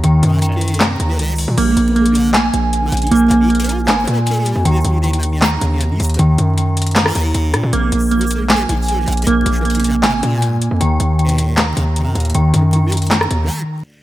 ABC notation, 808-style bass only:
X:1
M:4/4
L:1/16
Q:1/4=156
K:Ebdor
V:1 name="808-style bass" clef=bass
E,,2 G,,8 E,,2 D,,3 B,, | B,,,2 B,,,8 B,,,4 B,,,2 | B,,,2 B,,,6 A,,,2 B,,4- B,, F,, | E,,2 E,,8 E,,3 G,, E,,2 |
E,,2 G,,8 E,,2 E,,2 B,, B,, | B,,,2 B,,,8 B,,,4 B,,,2 | B,,,2 B,,,6 A,,,2 B,,4- B,, F,, | E,,2 E,,8 E,,3 G,, E,,2 |
E,,2 G,,8 E,,2 z4 |]